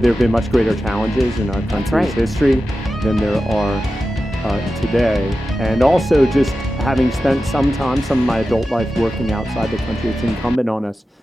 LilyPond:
<<
  \new Staff \with { instrumentName = "Lead electric guitar" } { \time 4/4 \key cis \minor \tempo 4 = 182 r1 | r1 | r8 dis''4 e''8 gis''4. fis''8 | e''4. dis''8 cis''4. r8 |
r8 dis''4 e''8 gis''4 cis''4~ | cis''2. r4 | r4 e''8 cis''8 cis''4 cis''4 | e''8 gis''8 d''2 r4 | }
  \new Staff \with { instrumentName = "Distorted electric guitar" } { \clef bass \time 4/4 \key cis \minor <cis, gis, cis>8 <cis, gis,>8 <cis, gis,>8 <e, b, e>8 <cis, gis,>8 <gis, dis gis>4 <cis, gis, cis>8 | <cis, gis,>8 <cis, gis,>8 <e, b, e>8 <cis, gis,>8 <cis, gis, cis>8 <cis, gis,>8 <e, b, e>8 <cis, gis,>8 | <cis, gis, cis>8 <cis, gis,>8 <cis, gis,>8 <e, b, e>8 <cis, gis,>8 <gis, dis gis>4 <cis, gis, cis>8 | <cis, gis,>8 <cis, gis,>8 <e, b, e>8 <e, b, e>4 <a, e a>8 <cis, gis, cis>8 <a, e a>8 |
<cis, gis, cis>8 <cis, gis,>8 <cis, gis,>8 <e, b, e>8 <cis, gis,>8 <gis, dis gis>4 <cis, gis, cis>8 | <cis, gis,>8 <cis, gis,>8 <e, b, e>8 <e, b, e>4 <a, e a>8 <cis, gis, cis>8 <a, e a>8 | <cis, gis, cis>4 <d, a, d>8 <cis, gis,>8 r8 <cis, gis,>8 <cis, gis, cis>8 <cis, gis,>8 | <cis, gis,>8 <b, fis b>8 <cis, gis, cis>8 <d, a, d>4. <cis, gis, cis>4 | }
  \new Staff \with { instrumentName = "Distorted electric guitar" } { \clef bass \time 4/4 \key cis \minor <cis, gis, cis>8 <cis, gis,>8 <cis, gis,>8 <e, b, e>8 <cis, gis,>8 <gis, dis gis>4 <cis, gis, cis>8 | <cis, gis,>8 <cis, gis,>8 <e, b, e>8 <cis, gis,>8 <cis, gis, cis>8 <cis, gis,>8 <e, b, e>8 <cis, gis,>8 | <cis, gis, cis>8 <cis, gis,>8 <cis, gis,>8 <e, b, e>8 <cis, gis,>8 <gis, dis gis>4 <cis, gis, cis>8 | <cis, gis,>8 <cis, gis,>8 <e, b, e>8 <e, b, e>4 <a, e a>8 <cis, gis, cis>8 <a, e a>8 |
<cis, gis, cis>8 <cis, gis,>8 <cis, gis,>8 <e, b, e>8 <cis, gis,>8 <gis, dis gis>4 <cis, gis, cis>8 | <cis, gis,>8 <cis, gis,>8 <e, b, e>8 <e, b, e>4 <a, e a>8 <cis, gis, cis>8 <a, e a>8 | <cis, gis, cis>4 <d, a, d>8 <cis, gis,>8 r8 <cis, gis,>8 <cis, gis, cis>8 <cis, gis,>8 | <cis, gis,>8 <b, fis b>8 <cis, gis, cis>8 <d, a, d>4. <cis, gis, cis>4 | }
  \new Staff \with { instrumentName = "Fingered electric bass" } { \clef bass \time 4/4 \key cis \minor cis,,8 cis,,8 cis,,8 e,,8 cis,,8 gis,,4 cis,,8 | cis,,8 cis,,8 e,,8 cis,,8 cis,,8 cis,,8 e,,8 cis,,8 | cis,,8 cis,,8 cis,,8 e,,8 cis,,8 gis,,4 cis,,8 | cis,,8 cis,,8 e,,8 e,,4 a,,8 cis,,8 a,,8 |
cis,,8 cis,,8 cis,,8 e,,8 cis,,8 gis,,4 cis,,8 | cis,,8 cis,,8 e,,8 e,,4 a,,8 cis,,8 a,,8 | cis,,4 d,,8 cis,,8 r8 cis,,8 cis,,8 cis,,8 | cis,,8 b,,8 cis,,8 d,,4. cis,,4 | }
  \new DrumStaff \with { instrumentName = "Drums" } \drummode { \time 4/4 <cymc bd>8 bd8 <cymc bd>8 bd8 <cymc sn>8 bd8 <cymc sn>8 <cymc bd>8 | <cymc bd>8 bd8 <cymc bd>8 <bd sn>8 <cymc sn>8 bd8 <cymc bd>8 bd8 | <cymc bd>8 bd8 <cymc bd>8 bd8 <cymc sn>8 bd8 <cymc sn>8 <cymc bd>8 | <cymc bd>8 bd8 <cymc bd>8 bd8 <cymc sn>8 bd8 <cymc bd>8 bd8 |
<cymc bd>8 bd8 <cymc bd>8 bd8 <cymc sn>8 bd8 <cymc sn>8 <cymc bd>8 | <cymc bd>8 bd8 <cymc bd>8 bd8 <cymc sn>8 bd8 <cymc bd>8 sn8 | <cymc bd>8 cymc8 <cymc sn>8 cymc8 <cymc bd>8 cymc8 <cymc sn>8 cymc8 | <cymc bd>8 cymc8 <cymc sn>8 <cymc bd>8 cymc8 cymc8 <cymc sn>8 cymc8 | }
>>